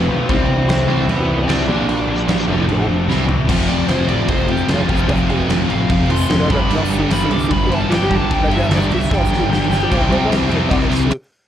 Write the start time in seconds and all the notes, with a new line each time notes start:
Already playing: B3 B4
0.09 B1 F3 A3 C4 F4
0.28 C2 C3 E3 G3 C4 E4 C5, kick, crash
0.48 C2
0.68 C2 C4 C5, snare, crash
0.87 C2 C3 G3 C4
1.07 E2 C3 E3 G3 C4 E4 B4, crash
1.11 B3
1.28 C2
1.47 C2 C3 G3 C4 D4 D5, snare, crash
1.67 A#1 A#2 F3 A#3 D4 F4
1.88 A#1, crash
2.08 A#1
2.27 A#1 A#2 F3 A#3, snare, crash
2.47 F1 F2 C3 F3 A3 C4 F4
2.67 A1, crash
2.88 F1
3.07 C2 C3 E3 G3 C4 E4, snare
3.28 C2, floor tom
3.48 F1 F2 C3 F3 A3 C4 F4, kick, crash
3.67 F1 F2 C3 F3 D5, crash
3.87 F1 F2 C3 F3 C5, snare, crash
4.07 A1 F2 C3 F3 D5, crash
4.28 F1 F2 C3 F3 C5, kick, crash
4.47 F1 F2 C3 F3 G4, crash
4.67 F1 F2 C3 F3 F4, snare, crash
4.87 F1 F2 C3 F3 A3 C4 F4, kick, crash
5.06 F1 F2 C3 F3 A3 C4 F4, kick, crash
5.29 F1 F2 C3 F3, crash
5.49 F1 F2 C3 F3, snare, crash
5.69 A1 F2 C3 F3 F5, crash
5.88 F1 F2 C3 F3 F5, kick, crash
6.08 F1 F2 C3 F3 C6, crash
6.28 F1 F2 C3 F3 C6, snare, crash
6.49 G1 G2 D3 G3 B3 D4 G4 B5, kick, crash
6.68 G1 G2 D3 G3, crash
6.89 G1 G2 D3 G3, crash
7.10 G1 G2 D3 G3 B5, snare, crash
7.29 C2 G2 D3 G3 D6, crash
7.50 G1 G2 D3 G3 B5, kick, crash
7.69 G1 G2 D3 G3, crash
7.74 A5
7.89 G1 G2 D3 G3 B3 D4 G4, snare, crash
7.94 G5
8.10 G1 G2 D3 G3 B3 D4 G4, kick, crash
8.15 A5
8.30 G1 G2 D3 G3, kick, crash
8.34 G5
8.49 G1 G2 D3 G3 E5, crash
8.69 G1 G2 D3 G3, snare, crash
8.74 D5
8.90 C2 G2 D3 G3, crash
8.94 E5
9.11 G1 G2 D3 G3 G5, kick, snare
9.29 G1 G2 D3 G3
9.33 snare
9.49 G1 G2 D3 G3 B3 D4 G4, snare
9.70 G1 G2 D3 G3, snare
9.89 C2 C3 G3 C4 E4 G4, kick, crash
10.09 C2 C3 G3 C4, crash
10.29 C2 C3 G3 C4, snare, crash
10.49 F2 C3 G3 C4, crash
10.70 C2 C3 G3 C4, kick, crash
10.90 C2 C3 G3 C4, crash
11.10 C2 C3 G3 C4, crash